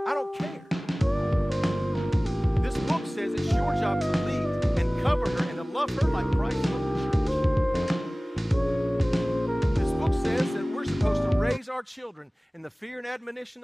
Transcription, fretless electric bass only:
1.01 G1
2.13 A1
2.75 C2
3.37 F#1
3.51 G1
4.64 A1
5.26 B1
5.88 B1
6.01 C2
7.13 D2
7.74 F2
8.36 A1
8.51 A#1
9.63 C#2
9.76 D#2
10.24 F2
10.86 G1
11.01 G#1

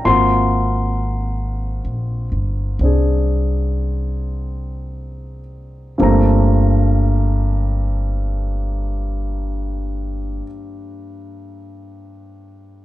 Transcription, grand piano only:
0.05 A#3 C4 F4 F#4 C6
2.81 C4 D4 G#4
5.98 G2 F3 A3 A#3 C4
6.03 A#5

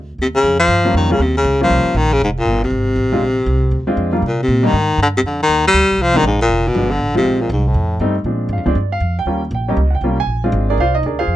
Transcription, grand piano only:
0.84 G3 A#3 C#4 F4
1.10 G3 A#3 C#4 F4
1.61 G3 A#3 C#4 F4
3.12 G#3 C4 D4 F4
3.87 G#3 C4 D4 F4
4.12 G3 A#3 D4 F4
4.63 G3 A#3 D4 D#4
6.14 F3 G#3 C4 D4
6.75 F3 G#3 B3 D4
7.15 F3 G#3 C4 F4
8.01 G3 A3 C4 D#4
8.26 F3 G#3 C4 D4
8.53 F5
8.66 F3 G#3 C4 D4 D5
8.92 F5
9.19 G5
9.27 G3 A#3 C#4 F4
9.55 G5
9.68 G3 A#3 C#4 G4 D#5
9.95 G5
10.04 G3 A#3 C#4 F4
10.20 G#5
10.44 G#3 C4 D4 F4
10.70 D4 G#4 A#4 D5
10.80 F4 C5 D5 F5
10.95 D#4 D#5
11.06 D4 G#4 A#4 D5
11.19 F4 G#4 C5 F5

